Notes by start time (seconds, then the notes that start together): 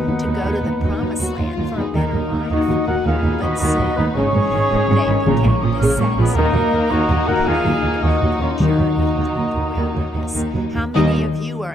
Already playing: D#3 B3 D#4 B4 F#5
0.07 D#2 F#3 D#4
0.26 D#2 F#3 B3 D#4
0.45 D#2 F#3 D#4
0.63 D#2 F#3 D#4
0.82 D#2 F#3 D#4
1.01 D#2 F#3 D#4
1.20 D#2 F#3 D#4 F#4
1.37 D#2 F#3 D#4 F4
1.57 D#2 F#3 D#4
1.75 D#2 F#3 G#3 B3 D#4 G#4
1.93 D#2 D#3 A#3 D#4 A#4 A#5
2.13 D#2 F#3
2.31 D#2 D#3
2.50 D#2 D#3 D#4 F#4 D#5 F#5
2.69 D#2 F#3
2.87 D#2 D#3 F#4 A#4 F#5
3.05 D#2 D#3 B3 F4 G#4 F5 B5
3.24 D#2 F#3
3.42 D#2 D#3 D#4 F#4 D#5
3.59 D#2 D#3 D#4 F#4 D#5
3.79 D#2 F#3
3.96 D#2 D#3 B3 D#4 B4
4.14 G#1 G#2 C#3 C#4 G#4 C#5 C#6
4.18 C#5
4.34 G#1 G#2 G#3
4.53 G#1 G#2 D#3
4.70 G#1 G#2 C#3 D#6
4.89 G#1 G#2 G#3 C#6
5.07 G#1 G#2 D#3 B5
5.26 A#1 A#2 C#3 A#3 C#4 A#5
5.44 A#1 A#2 G#3 C#6
5.62 A#1 A#2 F3 D#6
5.80 A#1 A#2 C#3 F6
5.99 A#1 A#2 G#3 C#6
6.16 A#1 A#2 F3 G#3 B3 G#4 B5
6.34 D#2 D#3 A#3 D#4 A#4 A#5
6.54 D#2 F#3
6.72 D#2 D#3
6.90 D#2 D#3 D#4 F#4 D#5
7.08 D#2 F#3
7.27 D#2 D#3 F#4 A#4 F#5
7.46 D#2 D#3 F4 G#4 F5 G#5
7.65 D#2 F#3
7.83 D#2 D#3
8.02 D#2 D#3 D#4 F#4 D#5 F#5
8.22 D#2 F#3
8.40 D#2 D#3 C#4 F4 C#5
8.59 D#2 D#3 A#3 D#4 F#4 D#5 A#5
8.79 D#2 F#3
8.98 D#2 D#3
9.16 D#2 D#3
9.36 D#2 F#3
9.57 D#2 D#3
9.76 D#2 D#3
9.96 D#2 F#3
10.15 D#2 D#3
10.35 D#2 D#3
10.54 D#2 F#3
10.75 D#2 D#3
10.94 D#2 D#3 G3 A#3 D#4 D#5